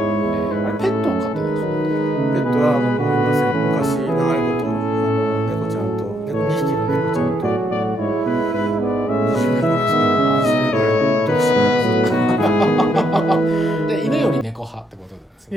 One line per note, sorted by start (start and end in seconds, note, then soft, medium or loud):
0.00 0.23 G#2 medium
0.00 0.75 G#3 medium
0.00 0.75 E4 medium
0.00 0.53 C#5 medium
0.24 0.53 E2 medium
0.51 0.79 G#2 medium
0.51 0.79 B4 medium
0.79 1.06 A2 medium
0.79 1.37 A3 medium
0.79 1.34 C#4 medium
0.79 1.34 A4 medium
1.07 1.20 F#2 medium
1.34 2.19 D#3 medium
1.34 1.65 G#3 medium
1.34 1.88 D#4 medium
1.34 2.43 B4 medium
1.63 1.90 F#3 medium
1.89 2.19 G#3 medium
1.89 2.46 D#4 medium
2.17 2.46 C#3 medium
2.17 2.45 A3 medium
2.44 2.99 B2 medium
2.44 2.72 B3 medium
2.44 2.98 G#4 medium
2.44 2.98 B4 medium
2.73 3.02 G#3 medium
2.99 3.26 D3 medium
2.99 3.53 B3 medium
2.99 3.52 F#4 medium
2.99 3.79 B4 medium
3.27 3.39 D3 medium
3.53 3.80 E3 medium
3.53 4.07 A3 medium
3.53 4.09 C#4 medium
3.81 3.93 C#3 medium
3.81 3.93 A4 medium
4.08 4.35 E3 medium
4.08 4.63 B3 medium
4.08 4.63 E4 medium
4.08 4.63 G#4 medium
4.36 4.63 B2 medium
4.63 6.02 A2 medium
4.63 4.77 A3 medium
4.63 6.02 C#4 medium
4.63 6.03 A4 medium
4.92 5.20 C#4 medium
5.20 5.48 A3 medium
5.49 5.76 E3 medium
5.77 6.04 F#3 medium
6.05 6.32 G#3 medium
6.32 6.46 A2 medium
6.32 6.84 E3 medium
6.32 7.17 A4 medium
6.32 6.59 C#5 medium
6.61 6.73 C#3 medium
6.61 6.90 A4 medium
6.88 7.00 C#3 medium
6.88 7.42 E3 medium
6.88 7.15 B4 medium
7.15 7.28 B2 medium
7.15 7.44 G#4 medium
7.15 7.28 C#5 medium
7.42 7.55 A2 medium
7.42 7.97 F#3 medium
7.42 7.97 F#4 medium
7.42 7.56 D5 medium
7.71 7.98 A2 medium
7.71 7.83 D5 medium
7.98 8.11 G#2 medium
7.98 8.53 G#3 medium
7.98 8.82 E4 medium
7.98 8.25 C#5 medium
8.26 8.38 B2 medium
8.26 8.53 B4 medium
8.54 9.07 G#2 medium
8.54 9.61 G#3 medium
8.54 8.66 B4 medium
8.80 9.07 B3 medium
8.80 9.10 D5 medium
9.08 9.35 A2 medium
9.08 9.61 C#4 medium
9.08 9.37 E5 medium
9.35 9.62 B2 medium
9.35 9.62 B4 medium
9.62 9.75 E3 medium
9.62 10.71 G#3 medium
9.62 9.75 E4 medium
9.62 10.46 E5 loud
9.90 10.17 D#3 medium
9.90 10.17 B3 medium
10.17 10.45 C#3 medium
10.17 10.45 C#4 medium
10.45 10.72 B2 medium
10.45 10.72 D#4 medium
10.45 10.74 D#5 medium
10.73 11.00 A2 medium
10.73 11.27 A3 medium
10.73 11.00 E4 medium
10.73 11.28 C#5 loud
11.00 11.13 C#3 medium
11.00 11.29 E4 medium
11.28 11.55 D#3 medium
11.28 11.85 B3 medium
11.28 11.55 D#4 medium
11.28 12.09 B4 loud
11.55 11.68 G#2 medium
11.55 11.83 B3 medium
11.83 12.10 A2 medium
11.83 12.22 F#3 medium
11.83 12.10 B3 medium
12.11 12.38 B2 medium
12.11 12.37 D#4 medium
12.11 12.38 F#4 medium
12.38 12.65 G#2 medium
12.38 12.93 G#3 medium
12.38 12.65 E4 medium
12.38 12.93 G#4 loud
12.66 12.93 D#3 medium
12.66 12.93 B3 medium
12.94 13.79 E3 medium
12.94 13.20 B3 medium
12.94 14.01 E4 medium
12.94 14.01 B4 medium
13.22 13.49 A3 medium
13.50 13.77 G#3 medium
13.77 14.06 D#3 medium
13.77 13.90 G#3 medium
14.05 14.41 C#3 medium
14.05 14.33 A3 medium
14.05 14.41 E4 medium
14.05 14.41 C#5 medium
14.33 14.41 B3 medium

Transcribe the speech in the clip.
えーあれペットは飼ってないですね。ペットはあのもういません。昔長いことあの猫ちゃんと猫2匹の猫ちゃんと 20年ぐらいですかね、はい。20年ぐらい独身の間ずっと。じゃあ犬より猫派ってことなんですね。